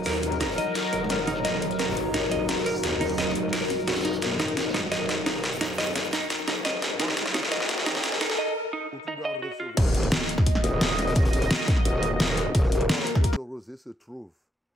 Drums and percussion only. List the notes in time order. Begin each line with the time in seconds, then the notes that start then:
0.06 snare, closed hi-hat
0.23 closed hi-hat
0.32 snare, closed hi-hat
0.40 snare, closed hi-hat
0.58 closed hi-hat
0.75 snare, closed hi-hat
0.93 closed hi-hat
1.09 snare, closed hi-hat
1.27 snare, closed hi-hat
1.45 snare, closed hi-hat
1.53 snare
1.62 closed hi-hat
1.71 closed hi-hat
1.79 snare, closed hi-hat
1.88 snare
1.97 closed hi-hat
2.14 snare, closed hi-hat
2.31 snare, closed hi-hat
2.48 snare, closed hi-hat, open hi-hat
2.57 snare
2.66 closed hi-hat
2.75 closed hi-hat
2.83 snare, closed hi-hat
3.01 closed hi-hat
3.09 snare, closed hi-hat
3.18 snare, closed hi-hat
3.35 closed hi-hat
3.53 snare, closed hi-hat
3.70 snare, closed hi-hat, open hi-hat
3.80 snare
3.87 snare, closed hi-hat
3.92 snare, closed hi-hat
3.96 snare, closed hi-hat
4.01 snare, closed hi-hat
4.05 snare, closed hi-hat
4.13 closed hi-hat
4.22 snare, closed hi-hat
4.31 snare
4.39 snare, closed hi-hat
4.48 closed hi-hat
4.57 snare, closed hi-hat
4.66 snare
4.74 snare, closed hi-hat
4.92 snare, closed hi-hat
5.09 snare, closed hi-hat
5.26 snare, closed hi-hat, open hi-hat
5.35 snare
5.44 snare, closed hi-hat
5.52 closed hi-hat
5.61 snare, closed hi-hat
5.78 snare, closed hi-hat
5.87 snare, closed hi-hat
5.95 snare, closed hi-hat
6.13 snare, closed hi-hat
6.30 snare, closed hi-hat
6.48 snare, closed hi-hat
6.65 snare, closed hi-hat
6.82 snare, closed hi-hat
7.00 snare, closed hi-hat
7.08 snare
7.17 snare, closed hi-hat
7.26 snare, closed hi-hat
7.34 snare, closed hi-hat
7.43 snare
7.51 snare, closed hi-hat
7.60 snare
7.69 snare, closed hi-hat
7.78 snare
7.86 snare, closed hi-hat
7.95 snare, closed hi-hat
8.03 snare, closed hi-hat
8.12 snare
8.21 snare, closed hi-hat
8.30 snare
9.77 kick, closed hi-hat, crash
9.86 snare
9.94 closed hi-hat
10.03 closed hi-hat
10.12 snare, closed hi-hat
10.21 snare
10.29 closed hi-hat
10.38 kick, snare
10.46 kick, closed hi-hat
10.55 snare
10.64 snare, closed hi-hat
10.81 snare, closed hi-hat, open hi-hat
10.90 snare
10.99 snare, closed hi-hat
11.07 snare, closed hi-hat
11.15 kick, snare, closed hi-hat
11.25 snare, closed hi-hat
11.33 snare, closed hi-hat
11.42 snare, closed hi-hat
11.51 snare, closed hi-hat
11.68 kick, snare, closed hi-hat
11.77 snare
11.85 closed hi-hat
12.03 closed hi-hat
12.20 snare, closed hi-hat
12.37 snare, closed hi-hat
12.55 kick, closed hi-hat
12.63 snare
12.72 closed hi-hat
12.81 closed hi-hat
12.89 snare, closed hi-hat
12.98 snare
13.07 closed hi-hat
13.15 kick, snare
13.24 kick, closed hi-hat
13.33 snare